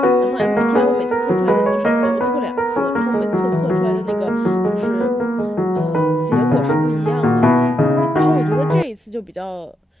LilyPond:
<<
  \new Staff \with { instrumentName = "Grand piano" } { \time 4/4 \key b \major \tempo 4 = 82 fis'4 gis'8 ais'8 b'16 cis''16 dis''16 cis''16 b'8 ais'16 gis'16 | ais'2.~ ais'8 r8 | b'4 ais'8 gis'16 fis'16 e'8 dis'16 e'16 fis'8 gis'16 b'16 | }
  \new Staff \with { instrumentName = "Grand piano" } { \clef bass \time 4/4 \key b \major b8 gis16 ais16 b8. fis16 gis8 ais8 b8. cis'16 | ais16 gis16 fis16 e16 fis8 gis16 ais16 fis16 gis16 ais16 b16 ais16 gis16 fis16 e16 | dis8 b,16 cis16 dis8. ais,16 b,8 cis8 dis8. e16 | }
>>